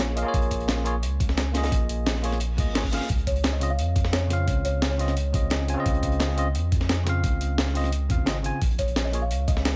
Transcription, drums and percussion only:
0.17 closed hi-hat medium
0.34 kick loud
0.34 closed hi-hat medium
0.42 closed hi-hat soft
0.51 kick medium
0.51 closed hi-hat medium
0.60 closed hi-hat soft
0.68 snare loud
0.68 closed hi-hat medium
0.77 snare soft
0.85 closed hi-hat medium
1.03 closed hi-hat medium
1.20 kick loud
1.20 closed hi-hat loud
1.20 closed hi-hat medium
1.29 snare soft
1.37 snare loud
1.37 closed hi-hat medium
1.54 snare loud
1.54 snare soft
1.54 closed hi-hat medium
1.54 closed hi-hat loud
1.63 snare loud
1.63 closed hi-hat medium
1.72 kick loud
1.72 closed hi-hat medium
1.89 closed hi-hat loud
1.89 closed hi-hat medium
2.06 snare loud
2.06 closed hi-hat medium
2.15 snare medium
2.24 snare soft
2.24 closed hi-hat loud
2.24 open hi-hat medium
2.32 snare soft
2.32 closed hi-hat soft
2.40 closed hi-hat medium
2.58 kick loud
2.58 closed hi-hat loud
2.58 closed hi-hat medium
2.75 snare loud
2.75 closed hi-hat medium
2.84 kick medium
2.92 snare loud
2.92 closed hi-hat medium
2.92 closed hi-hat loud
3.01 snare soft
3.10 kick loud
3.10 closed hi-hat medium
3.18 closed hi-hat soft
3.27 kick medium
3.27 closed hi-hat loud
3.27 closed hi-hat medium
3.36 closed hi-hat soft
3.44 snare loud
3.44 closed hi-hat medium
3.52 snare soft
3.61 closed hi-hat loud
3.61 closed hi-hat medium
3.79 closed hi-hat medium
3.96 kick loud
3.96 closed hi-hat medium
4.04 snare soft
4.13 snare loud
4.13 closed hi-hat medium
4.30 snare medium
4.30 closed hi-hat medium
4.30 closed hi-hat loud
4.48 kick loud
4.48 closed hi-hat medium
4.65 closed hi-hat medium
4.82 snare loud
4.82 closed hi-hat medium
4.91 snare soft
4.99 snare soft
4.99 closed hi-hat loud
4.99 open hi-hat medium
5.08 snare soft
5.08 closed hi-hat soft
5.17 closed hi-hat medium
5.34 kick loud
5.34 closed hi-hat medium
5.50 snare loud
5.50 closed hi-hat medium
5.68 closed hi-hat loud
5.68 closed hi-hat medium
5.86 kick loud
5.86 closed hi-hat medium
5.94 closed hi-hat soft
6.03 kick medium
6.03 closed hi-hat medium
6.12 closed hi-hat soft
6.20 snare loud
6.20 closed hi-hat medium
6.30 snare soft
6.38 closed hi-hat medium
6.55 closed hi-hat medium
6.72 kick loud
6.72 closed hi-hat medium
6.80 snare soft
6.89 snare loud
6.89 closed hi-hat medium
7.07 snare medium
7.07 closed hi-hat medium
7.24 kick loud
7.24 closed hi-hat medium
7.41 closed hi-hat medium
7.58 snare loud
7.58 closed hi-hat medium
7.67 snare medium
7.75 snare soft
7.75 closed hi-hat medium
7.75 open hi-hat medium
7.84 snare soft
7.84 closed hi-hat soft
7.92 closed hi-hat medium
8.10 kick loud
8.10 closed hi-hat medium
8.26 snare loud
8.26 closed hi-hat medium
8.44 closed hi-hat medium
8.62 kick loud
8.62 closed hi-hat medium
8.71 closed hi-hat soft
8.78 kick medium
8.78 closed hi-hat medium
8.88 closed hi-hat soft
8.96 snare loud
8.96 closed hi-hat medium
9.05 snare soft
9.13 closed hi-hat medium
9.31 closed hi-hat medium
9.31 closed hi-hat loud
9.48 kick loud
9.48 closed hi-hat medium
9.57 snare soft
9.65 snare loud
9.65 closed hi-hat medium

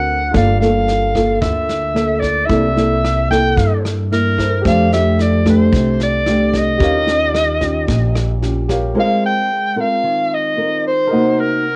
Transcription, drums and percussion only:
0.34 kick medium
0.34 cross-stick medium
0.34 snare soft
0.62 snare soft
0.88 snare soft
1.15 kick soft
1.15 cross-stick medium
1.15 snare soft
1.42 kick medium
1.42 snare soft
1.69 snare soft
1.96 cross-stick medium
1.96 snare soft
2.23 kick soft
2.23 snare soft
2.50 kick medium
2.50 snare soft
2.77 snare soft
3.04 cross-stick medium
3.04 snare soft
3.31 kick soft
3.31 snare soft
3.57 kick medium
3.57 snare soft
3.85 cross-stick medium
3.85 snare soft
4.12 snare soft
4.38 kick soft
4.38 snare soft
4.65 kick medium
4.65 cross-stick medium
4.65 snare soft
4.92 snare soft
5.19 snare soft
5.46 kick soft
5.46 cross-stick medium
5.46 snare soft
5.73 kick medium
5.73 snare soft
6.00 snare soft
6.26 cross-stick medium
6.26 snare soft
6.54 kick soft
6.54 snare soft
6.80 kick medium
6.80 snare soft
7.07 snare soft
7.34 cross-stick medium
7.34 snare soft
7.61 kick soft
7.61 snare soft
7.88 kick medium
7.88 snare soft
8.15 cross-stick medium
8.15 snare soft
8.42 snare soft
8.69 kick soft
8.69 snare soft

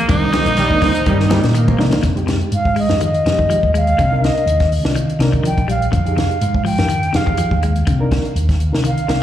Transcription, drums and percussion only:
0.09 kick loud
0.09 closed hi-hat medium
0.33 snare medium
0.33 closed hi-hat medium
0.33 high conga loud
0.46 closed hi-hat soft
0.46 high conga medium
0.57 snare soft
0.57 closed hi-hat medium
0.71 kick medium
0.82 kick medium
0.82 snare soft
0.82 open hi-hat medium
0.82 low conga medium
0.95 closed hi-hat medium
1.06 kick medium
1.06 closed hi-hat medium
1.20 snare soft
1.30 snare medium
1.30 closed hi-hat soft
1.30 high conga loud
1.44 snare medium
1.44 closed hi-hat soft
1.55 closed hi-hat medium
1.68 kick medium
1.68 high conga medium
1.79 snare medium
1.79 high conga medium
1.93 snare medium
1.93 low conga medium
2.03 kick medium
2.03 snare soft
2.03 closed hi-hat medium
2.17 closed hi-hat soft
2.28 snare medium
2.28 closed hi-hat medium
2.41 closed hi-hat soft
2.52 closed hi-hat medium
2.65 kick medium
2.76 open hi-hat medium
2.89 snare medium
2.89 closed hi-hat soft
3.01 closed hi-hat medium
3.14 closed hi-hat soft
3.26 snare medium
3.26 closed hi-hat soft
3.39 kick medium
3.50 closed hi-hat medium
3.63 kick medium
3.75 closed hi-hat soft
3.87 closed hi-hat soft
3.99 kick medium
3.99 closed hi-hat medium
4.24 snare medium
4.24 closed hi-hat soft
4.37 closed hi-hat soft
4.47 closed hi-hat medium
4.60 kick medium
4.60 snare soft
4.60 closed hi-hat soft
4.72 open hi-hat medium
4.85 snare medium
4.96 closed hi-hat medium
5.10 closed hi-hat soft
5.20 snare medium
5.20 closed hi-hat medium
5.33 kick medium
5.33 closed hi-hat soft
5.45 closed hi-hat medium
5.58 kick medium
5.58 closed hi-hat soft
5.69 closed hi-hat medium
5.82 closed hi-hat soft
5.93 kick medium
5.93 closed hi-hat medium
6.06 closed hi-hat soft
6.18 snare medium
6.18 closed hi-hat soft
6.31 closed hi-hat soft
6.42 closed hi-hat medium
6.55 kick medium
6.66 open hi-hat medium
6.78 snare medium
6.78 closed hi-hat soft
6.90 closed hi-hat medium
7.03 closed hi-hat soft
7.14 snare medium
7.14 closed hi-hat medium
7.27 kick medium
7.37 closed hi-hat medium
7.51 kick medium
7.63 closed hi-hat soft
7.76 closed hi-hat soft
7.87 kick medium
7.87 closed hi-hat medium
8.11 kick medium
8.11 snare medium
8.11 closed hi-hat soft
8.25 closed hi-hat soft
8.36 closed hi-hat medium
8.49 kick medium
8.49 snare soft
8.49 closed hi-hat soft
8.60 closed hi-hat soft
8.75 snare medium
8.85 closed hi-hat medium
8.98 closed hi-hat soft
9.09 snare medium
9.09 closed hi-hat soft

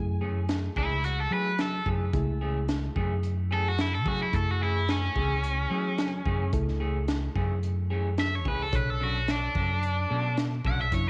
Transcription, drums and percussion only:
0.49 snare loud
0.49 closed hi-hat medium
0.76 kick medium
1.04 closed hi-hat medium
1.58 snare loud
1.58 closed hi-hat medium
1.86 kick medium
2.13 kick loud
2.13 closed hi-hat medium
2.68 snare loud
2.68 closed hi-hat medium
2.96 kick medium
3.23 closed hi-hat medium
3.78 snare loud
3.78 closed hi-hat medium
4.06 kick loud
4.33 kick loud
4.33 closed hi-hat medium
4.88 snare loud
4.88 closed hi-hat medium
5.16 kick medium
5.43 closed hi-hat medium
5.98 snare loud
5.98 closed hi-hat medium
6.26 kick medium
6.53 kick loud
6.53 closed hi-hat medium
6.68 snare soft
7.08 snare loud
7.08 closed hi-hat medium
7.36 kick medium
7.63 closed hi-hat medium
8.18 snare loud
8.18 closed hi-hat medium
8.45 kick medium
8.73 kick loud
8.73 closed hi-hat medium
9.28 snare loud
9.28 closed hi-hat medium
9.55 kick medium
9.83 closed hi-hat medium
10.37 snare loud
10.37 closed hi-hat medium
10.65 kick medium
10.92 kick loud
10.92 closed hi-hat medium

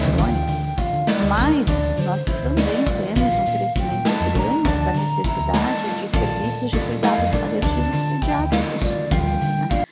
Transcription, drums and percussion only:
0.03 floor tom medium
0.18 kick loud
0.18 closed hi-hat medium
0.47 closed hi-hat medium
0.77 kick medium
0.77 closed hi-hat medium
1.07 snare loud
1.07 closed hi-hat medium
1.37 kick medium
1.37 snare soft
1.37 closed hi-hat medium
1.67 kick loud
1.67 closed hi-hat medium
1.97 closed hi-hat medium
2.27 kick medium
2.27 closed hi-hat soft
2.57 snare loud
2.57 closed hi-hat medium
2.86 kick medium
2.86 closed hi-hat medium
3.15 kick medium
3.15 closed hi-hat medium
3.46 closed hi-hat medium
3.75 kick medium
3.75 closed hi-hat medium
4.05 snare loud
4.05 closed hi-hat medium
4.35 kick medium
4.35 closed hi-hat medium
4.65 kick loud
4.65 closed hi-hat medium
4.94 closed hi-hat medium
5.24 kick medium
5.24 closed hi-hat medium
5.54 snare loud
5.54 closed hi-hat medium
5.84 snare soft
5.84 closed hi-hat medium
6.14 kick loud
6.14 closed hi-hat medium
6.44 closed hi-hat medium
6.73 kick medium
6.73 snare soft
6.73 closed hi-hat medium
7.03 snare loud
7.03 closed hi-hat medium
7.33 kick medium
7.33 closed hi-hat medium
7.62 kick medium
7.62 closed hi-hat medium
7.93 closed hi-hat medium
8.22 kick medium
8.22 closed hi-hat medium
8.52 snare loud
8.52 closed hi-hat medium
8.82 kick medium
8.82 closed hi-hat medium
9.11 kick loud
9.11 closed hi-hat medium
9.41 closed hi-hat medium
9.71 kick medium
9.71 closed hi-hat medium

